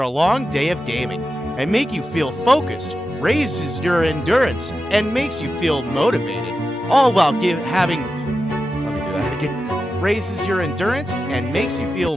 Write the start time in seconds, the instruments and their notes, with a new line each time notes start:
0.24 cello section D2, harp D3, viola section A3, french horn section A3 F#4, violin section F#4 D5
0.41 harp D4
0.47 cello section D2, viola section A3, violin section F#4 D5
0.56 harp F#4
0.72 cello section D2, viola section A3, violin section F#4 D5, harp A4
0.88 harp D5
0.95 cello section D2, viola section A3, violin section F#4 D5
1.04 harp A4
1.19 cello section D2, harp A3, viola section A3, violin section F#4 D5
1.35 harp D4
1.43 cello section D2, viola section A3, violin section F#4 D5
1.50 harp F#4
1.65 cello section D2, viola section A3, violin section F#4 D5, harp A4
1.81 harp D5
1.88 cello section D2, viola section A3, violin section F#4 D5
1.97 harp A4
2.11 harp F#2, cello section F#2, viola section A#3, french horn section A#3, violin section F#4 C#5
2.27 harp A#3
2.35 cello section F#2, viola section A#3, violin section F#4 C#5
2.43 harp C#4
2.58 cello section F#2, viola section A#3, violin section F#4 C#5, harp F#4
2.74 harp A#4
2.82 cello section F#2, viola section A#3, violin section F#4 C#5
2.90 harp F#4
3.05 cello section F#2, harp C#3, viola section A#3, violin section F#4 C#5
3.21 harp A#3
3.28 cello section F#2, viola section A#3, violin section F#4 C#5
3.37 harp C#4
3.52 cello section F#2, viola section A#3, harp F#4, violin section F#4 C#5
3.68 harp A#4
3.74 cello section F#2, viola section A#3, violin section F#4 C#5
3.84 harp F#4
3.97 harp E2, cello section E2, viola section B3, french horn section B3 G#4, violin section G#4 E5
4.15 harp B3
4.22 cello section E2, viola section B3, violin section G#4 E5
4.30 harp E4
4.45 cello section E2, viola section B3, harp G#4, violin section G#4 E5
4.62 harp B4
4.69 cello section E2, viola section B3, violin section G#4 E5
4.77 harp G#4
4.93 cello section E2, harp B2, viola section B3, violin section G#4 E5
5.09 harp B3
5.16 cello section E2, viola section B3, violin section G#4 E5
5.25 harp E4
5.40 cello section E2, viola section B3, harp G#4, violin section G#4 E5
5.55 harp B4
5.64 cello section E2, viola section B3, violin section G#4 E5
5.71 harp G#4
5.86 cello section A#2, harp A#2, viola section D4, french horn section D4 F4, violin section A#4 F5
6.03 harp D4
6.10 cello section A#2, viola section D4, violin section A#4 F5
6.18 harp F4
6.35 cello section A#2, viola section D4, harp A#4, violin section A#4 F5
6.51 harp D5
6.58 cello section A#2, viola section D4, violin section A#4 F5
6.67 harp A#4
6.81 cello section A#2, harp F3, viola section D4, violin section A#4 F5
6.98 harp D4
7.06 cello section A#2, viola section D4, violin section A#4 F5
7.13 harp F4
7.29 cello section A#2 A3, viola section D4, harp A#4, violin section A#4 F5
7.45 cello section A#3, harp D5
7.54 cello section A#2, viola section D4, violin section A#4 F5
7.62 cello section C4, harp A#4
7.77 double bass section D2, harp D3, timpani D3, cello section B3, viola section F#4, violin section A4 D5
8.02 double bass section D2, harp D4, viola section F#4, violin section A4 D5
8.26 double bass section D2, cello section A3, viola section F#4, harp A4, violin section A4 D5
8.49 double bass section D2, harp D4, viola section F#4, violin section A4 D5
8.73 double bass section D2, harp A3, cello section D4, viola section F#4, violin section A4 D5
8.96 double bass section D2, harp D4, viola section F#4, violin section A4 D5
9.20 double bass section D2, cello section B3, viola section F#4, harp A4, violin section A4 D5
9.38 cello section C#4
9.43 double bass section D2, harp D4, viola section F#4, violin section A4 D5
9.53 cello section B3
9.67 harp F#2, double bass section F#2, cello section A#3, violin section F#4 C#5, viola section F#4
9.90 double bass section F#2, harp A#3, violin section F#4 C#5, viola section F#4
10.13 double bass section F#2, harp F#4, violin section F#4 C#5, viola section F#4
10.37 double bass section F#2, harp A#3, violin section F#4 C#5, viola section F#4
10.60 double bass section F#2, harp C#3, violin section F#4 C#5, viola section F#4
10.83 double bass section F#2, harp A#3, violin section F#4 C#5, viola section F#4
11.07 double bass section F#2, cello section B3, harp F#4, viola section F#4, violin section F#4 C#5
11.25 cello section C#4
11.30 double bass section F#2, harp A#3, viola section F#4, violin section F#4 C#5
11.40 cello section D4
11.54 harp E2, double bass section E2, cello section C#4, viola section G#4, violin section B4 E5
11.77 double bass section E2, harp G#3, viola section G#4, violin section B4 E5
12.01 double bass section E2, cello section B3, harp G#4, viola section G#4, violin section B4 E5